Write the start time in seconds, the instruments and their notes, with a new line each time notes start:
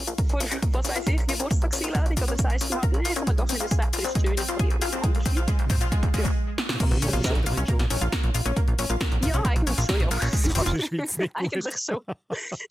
0.07 analog synth bass A#1, synth pluck F4, closed hi-hat, shaker
0.18 synth pluck A#4, kick, closed hi-hat, shaker
0.29 analog synth bass A#1, closed hi-hat
0.40 analog synth bass A#1, synth pluck F4, open hi-hat, shaker
0.51 analog synth bass C2, synth pluck C#4, closed hi-hat, shaker
0.62 synth pluck A#3, kick, closed hi-hat, shaker
0.74 analog synth bass A#1, closed hi-hat
0.84 analog synth bass A#1, synth pluck C#4, open hi-hat, shaker
0.96 analog synth bass A#1, synth pluck F4, closed hi-hat, shaker
1.07 synth pluck A#4, kick, closed hi-hat, shaker
1.18 analog synth bass A#1, closed hi-hat
1.29 analog synth bass A#1, synth pluck F4, open hi-hat, shaker
1.40 analog synth bass A#1, synth pluck C#4, closed hi-hat, shaker
1.51 synth pluck A#3, kick, closed hi-hat, shaker
1.62 analog synth bass A#1, closed hi-hat
1.73 analog synth bass A#1, synth pluck C#4, open hi-hat, shaker
1.84 analog synth bass A#1, synth pluck F4, closed hi-hat, shaker
1.95 synth pluck A#4, kick, closed hi-hat, shaker
2.06 analog synth bass A#1, closed hi-hat
2.17 analog synth bass A#1, synth pluck F4, kick, open hi-hat, shaker
2.28 analog synth bass C2, synth pluck C#4, closed hi-hat, shaker
2.39 synth pluck A#3, kick, closed hi-hat, shaker
2.50 analog synth bass A#1, closed hi-hat
2.61 analog synth bass A#1, synth pluck C#4, open hi-hat, shaker
2.72 analog synth bass A#1, synth pluck F4, closed hi-hat, shaker
2.83 synth pluck A#4, kick, closed hi-hat, shaker
2.94 analog synth bass A#1, closed hi-hat
3.05 analog synth bass A#1, synth pluck F4, open hi-hat, shaker
3.16 analog synth bass A#1, synth pluck C#4, closed hi-hat, shaker
3.27 synth pluck G#3, kick, closed hi-hat, shaker
3.38 analog synth bass F1, closed hi-hat
3.49 analog synth bass F1, synth pluck C4, open hi-hat, shaker
3.60 analog synth bass F1, synth pluck F4, closed hi-hat, shaker
3.71 synth pluck G#4, kick, closed hi-hat, shaker
3.82 analog synth bass F1, closed hi-hat
3.93 analog synth bass F1, synth pluck F4, open hi-hat, shaker
4.04 analog synth bass G1, synth pluck C4, shaker
4.15 synth pluck G#3, kick, closed hi-hat, shaker
4.26 analog synth bass F1, closed hi-hat
4.37 analog synth bass F1, synth pluck C4, open hi-hat, shaker
4.48 analog synth bass F1, synth pluck F4, closed hi-hat, shaker
4.59 synth pluck G#4, kick, closed hi-hat, shaker
4.70 analog synth bass F1, closed hi-hat
4.82 analog synth bass F1, synth pluck F4, open hi-hat, shaker
4.93 analog synth bass F1, synth pluck C4, closed hi-hat, shaker
5.04 synth pluck G#3, kick, closed hi-hat, shaker
5.15 analog synth bass F1, closed hi-hat
5.26 analog synth bass F1, synth pluck C4, kick, open hi-hat, shaker
5.37 analog synth bass F1, synth pluck F4, closed hi-hat, shaker
5.48 synth pluck G#3, kick, closed hi-hat, shaker
5.59 analog synth bass F1, closed hi-hat
5.70 synth pluck C4, kick, open hi-hat, shaker
5.81 analog synth bass G1, synth pluck F4, closed hi-hat, shaker
5.92 synth pluck G#3, kick, closed hi-hat, shaker
6.03 kick, closed hi-hat
6.14 analog synth bass F2, synth pluck G#3, kick, open hi-hat, shaker
6.25 analog synth bass F1, kick, closed hi-hat, shaker
6.58 snare
6.69 snare
6.80 synth pluck A#3, kick, closed hi-hat, crash, shaker
6.91 analog synth bass A#1, closed hi-hat
7.02 analog synth bass A#1, synth pluck C#4, open hi-hat, shaker
7.13 analog synth bass A#1, synth pluck F4, shaker
7.24 synth pluck A#4, kick, snare, closed hi-hat, shaker
7.35 analog synth bass A#1, closed hi-hat
7.46 analog synth bass A#1, synth pluck F4, open hi-hat, shaker
7.57 analog synth bass C2, synth pluck C#4, closed hi-hat, shaker
7.68 synth pluck A#3, kick, closed hi-hat, shaker
7.79 analog synth bass A#1, snare, closed hi-hat
7.90 analog synth bass A#1, synth pluck C#4, open hi-hat, shaker
8.01 analog synth bass A#1, synth pluck F4, closed hi-hat, shaker
8.12 synth pluck A#4, kick, snare, closed hi-hat, shaker
8.23 analog synth bass A#1, closed hi-hat
8.34 analog synth bass A#1, synth pluck F4, open hi-hat, shaker
8.46 analog synth bass A#1, synth pluck C#4, closed hi-hat, shaker
8.57 synth pluck A#3, kick, closed hi-hat, shaker
8.68 analog synth bass A#1, closed hi-hat
8.79 analog synth bass A#1, synth pluck C#4, open hi-hat, shaker
8.90 analog synth bass A#1, synth pluck F4, closed hi-hat, shaker
9.01 synth pluck A#4, kick, snare, closed hi-hat, shaker
9.12 analog synth bass A#1, closed hi-hat
9.23 analog synth bass A#1, synth pluck F4, kick, open hi-hat, shaker
9.34 analog synth bass C2, synth pluck C#4, closed hi-hat, shaker
9.45 synth pluck A#3, kick, closed hi-hat, shaker
9.56 analog synth bass A#1, closed hi-hat
9.67 analog synth bass A#1, synth pluck C#4, open hi-hat, shaker
9.78 analog synth bass A#1, synth pluck F4, closed hi-hat, shaker
9.89 synth pluck A#4, kick, snare, closed hi-hat, shaker
10.00 analog synth bass A#1, closed hi-hat
10.11 analog synth bass A#1, synth pluck F4, open hi-hat, shaker
10.22 analog synth bass A#1, synth pluck C#4, closed hi-hat, shaker
10.33 synth pluck G#3, kick, closed hi-hat, shaker
10.44 analog synth bass F1, closed hi-hat
10.55 analog synth bass F1, synth pluck C4, open hi-hat, shaker
10.66 analog synth bass F1, synth pluck F4, shaker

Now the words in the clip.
vor, was weiß ich, Geburtstagseinladung oder sagst du dann halt, nee, ich komme doch nicht, das Wetter ist schön, ich gehe lieber anders hin. Mhm. Ja. Und dann kann man immer im Wetter so. ein bisschen joken. Ja, eigentlich schon, ja. Das kannst du in der Schweiz nicht eigentlich schon.